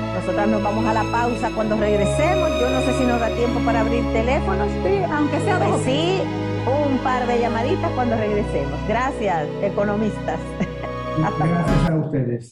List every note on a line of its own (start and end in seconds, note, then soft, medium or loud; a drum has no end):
0.00 1.79 A1 medium
0.00 1.77 A2 medium
0.00 1.79 A2 soft
0.00 0.18 A3 medium
0.00 1.68 C#4 soft
0.00 1.72 E4 soft
0.00 4.99 E4 medium
0.00 1.83 A4 soft
0.00 1.78 C#5 soft
0.00 0.22 E5 medium
0.00 0.18 A5 loud
0.21 1.83 E4 medium
0.21 0.62 C#5 medium
0.21 1.82 E6 medium
0.62 1.03 B4 medium
1.02 1.42 A4 medium
1.41 1.82 F#4 medium
1.64 4.96 C#3 medium
1.69 4.98 C#4 soft
1.74 5.01 E4 soft
1.78 4.96 G#4 soft
1.78 2.22 G#4 medium
1.78 3.42 D#5 medium
1.82 4.98 C#2 medium
1.82 4.98 C#3 medium
1.82 4.98 C#5 medium
1.82 3.39 D#6 loud
2.21 3.42 F#4 medium
3.41 4.20 C#4 medium
3.41 3.82 E4 medium
3.41 4.22 C#6 medium
3.82 5.02 G#4 medium
4.21 5.01 G#3 medium
4.21 5.01 G#5 medium
4.84 8.23 G#2 medium
4.88 8.14 B3 soft
4.93 8.83 D#3 soft
4.98 5.80 D#3 medium
4.98 8.29 G#4 soft
4.98 5.81 D#5 loud
5.02 8.24 G#1 medium
5.02 8.24 G#2 medium
5.02 8.25 D#4 medium
5.02 5.42 B4 medium
5.02 11.43 B4 medium
5.42 5.82 A4 medium
5.81 6.22 D#3 medium
5.81 6.62 G#4 medium
5.81 6.21 E5 medium
6.21 6.62 F#3 medium
6.21 6.62 F#5 medium
6.61 8.28 G#3 medium
6.61 7.02 B4 medium
6.61 8.28 G#5 medium
7.02 7.44 C#5 medium
7.45 7.85 D#5 medium
7.86 8.28 C#5 medium
8.10 11.62 B2 soft
8.15 11.64 B3 soft
8.20 11.57 C#4 soft
8.24 11.68 F#4 soft
8.24 9.11 E5 medium
8.28 11.43 B1 medium
8.28 11.43 B2 soft
8.28 8.97 D#3 medium
8.28 11.48 C#4 soft
8.28 9.05 B4 medium
9.13 10.80 D#3 soft
9.13 9.93 A4 medium
9.13 10.83 D#5 medium
9.97 10.40 B4 soft
10.40 10.83 C#5 soft
10.82 11.70 C#5 medium
10.82 11.25 D#5 medium
10.82 11.63 C#6 medium
11.26 11.67 A4 soft
11.49 11.88 C#3 medium
11.53 11.88 G#3 medium
11.58 11.88 C#4 soft
11.62 11.88 C#3 medium
11.62 11.88 E4 medium
11.62 11.76 E5 medium
11.67 11.88 C#2 medium
11.67 11.88 G#3 medium
11.67 11.88 C#4 medium
11.67 11.83 C#4 medium
11.67 11.88 C#4 medium
11.67 11.88 E4 medium
11.67 11.88 G#4 medium
11.67 11.88 G#5 loud
11.67 concert bass drum medium
11.67 crash medium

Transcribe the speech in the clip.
Nosotras nos vamos a la pausa cuando regresemos. Yo no sé si nos da tiempo para abrir teléfonos. Sí, aunque sea dos Pues tres. sí, un par de llamaditas cuando regresemos. Gracias, economistas. Gracias a ustedes.